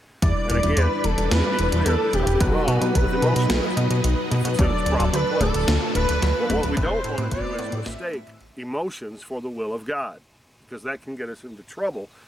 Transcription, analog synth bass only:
0.22 0.33 E2 loud
0.50 0.60 E1 loud
0.63 0.74 E1 medium
0.77 0.87 E2 medium
1.04 1.14 E1 loud
1.18 1.28 E1 medium
1.31 1.42 E2 medium
1.58 1.69 E1 medium
1.72 1.82 E1 medium
1.86 1.96 E2 medium
2.13 2.23 E1 medium
2.26 2.37 E1 loud
2.40 2.51 B1 medium
2.67 2.78 B2 loud
2.81 2.92 B2 medium
2.95 3.05 B1 medium
3.22 3.33 B2 loud
3.36 3.46 B2 medium
3.49 3.60 B1 medium
3.77 3.87 B2 loud
3.90 4.01 B2 medium
4.04 4.15 B1 medium
4.31 4.42 B2 medium
4.45 4.55 B2 medium
4.59 4.69 D2 loud
4.86 4.96 D1 loud
4.99 5.10 D1 medium
5.13 5.23 D2 medium
5.40 5.51 D1 loud
5.54 5.64 D1 medium
5.67 5.78 D2 medium
5.95 6.05 D1 medium
6.09 6.19 D1 medium
6.22 6.33 D2 medium
6.49 6.60 D1 medium
6.63 6.74 D1 loud
6.77 6.87 A1 medium
7.04 7.15 A2 loud
7.18 7.28 A2 medium
7.31 7.42 A1 medium
7.59 7.69 A2 loud
7.72 7.83 A2 medium
7.86 7.96 A1 medium
8.13 8.24 A2 loud
8.27 8.37 A2 medium
8.40 8.51 A1 medium
8.68 8.78 A2 medium
8.81 8.92 A2 medium

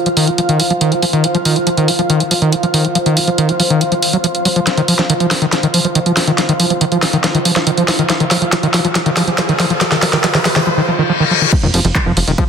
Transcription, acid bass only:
0.06 0.08 F3 medium
0.17 0.29 D#3 loud
0.27 0.30 F#3 medium
0.38 0.41 F3 medium
0.49 0.61 D#3 loud
0.60 0.62 F#3 medium
0.70 0.73 F3 medium
0.81 0.93 D#3 loud
0.92 0.94 F#3 medium
1.02 1.05 F3 medium
1.13 1.25 D#3 loud
1.24 1.26 F#3 medium
1.35 1.37 F3 medium
1.45 1.58 D#3 loud
1.56 1.58 F#3 medium
1.67 1.69 F3 medium
1.77 1.90 D#3 loud
1.88 1.91 F#3 medium
1.99 2.01 F3 medium
2.10 2.22 D#3 loud
2.20 2.23 F#3 medium
2.31 2.33 F3 medium
2.42 2.54 D#3 loud
2.52 2.55 F#3 medium
2.63 2.66 F3 medium
2.74 2.86 D#3 loud
2.85 2.87 F#3 medium
2.95 2.98 F3 medium
3.06 3.18 D#3 loud
3.17 3.19 F#3 medium
3.27 3.30 F3 medium
3.38 3.50 D#3 loud
3.49 3.51 F#3 medium
3.60 3.62 F3 medium
3.70 3.83 D#3 loud
3.81 3.83 F#3 medium
3.92 3.94 F3 medium
4.13 4.17 F#3 medium
4.24 4.26 F3 medium
4.45 4.48 F#3 medium
4.56 4.60 F3 medium
4.67 4.69 F3 medium
4.77 4.82 D#3 loud
4.88 4.94 F3 medium
4.99 5.01 F3 medium
5.10 5.14 D#3 loud
5.20 5.26 F3 medium
5.31 5.33 F3 medium
5.42 5.46 D#3 loud
5.52 5.55 F3 medium
5.63 5.67 D#3 medium
5.74 5.80 F3 medium
5.85 5.87 F3 medium
5.95 5.99 D#3 medium
6.06 6.12 F3 medium
6.17 6.19 F3 medium
6.27 6.31 D#3 loud
6.38 6.41 F3 medium
6.49 6.53 D#3 loud
6.60 6.66 F3 medium
6.70 6.73 F3 medium
6.81 6.85 D#3 loud
6.92 6.98 F3 medium
7.02 7.05 F3 medium
7.13 7.17 D#3 medium
7.24 7.26 F3 medium
7.35 7.39 D#3 loud
7.45 7.51 F3 medium
7.56 7.58 F3 medium
7.67 7.71 D#3 medium
7.78 7.84 F3 medium
7.88 7.91 F3 medium
7.99 8.03 D#3 loud
8.10 8.12 F3 medium
8.20 8.24 D#3 loud
8.31 8.37 F3 medium
8.42 8.44 F3 medium
8.52 8.55 F3 medium
8.63 8.67 D#3 loud
8.74 8.80 F3 medium
8.85 8.87 F3 medium
8.95 8.98 F3 medium
9.06 9.10 D#3 loud
9.17 9.23 F3 medium
9.28 9.30 F3 medium
9.38 9.41 F3 medium
9.49 9.53 D#3 loud
9.60 9.66 F3 medium
9.70 9.73 F3 medium
9.81 9.83 F3 medium
9.92 9.96 D#3 loud
10.02 10.05 F3 medium
10.13 10.17 D#3 loud
10.24 10.26 F3 medium
10.35 10.39 D#3 loud
10.45 10.48 F3 medium
10.56 10.60 D#3 loud
10.67 10.69 F3 medium
10.77 10.81 D#3 loud
10.88 10.91 F3 medium
10.99 11.03 D#3 loud
11.10 11.12 F3 medium
11.20 11.24 D#3 loud
11.31 11.33 F3 medium
11.42 11.46 D#3 loud
11.52 11.55 F3 medium
11.63 11.67 D#3 loud
11.74 11.80 F3 medium
11.85 11.87 F3 medium
11.95 11.99 D#3 loud
12.06 12.12 F3 medium
12.17 12.19 F3 medium
12.28 12.32 D#3 loud
12.38 12.44 F3 medium

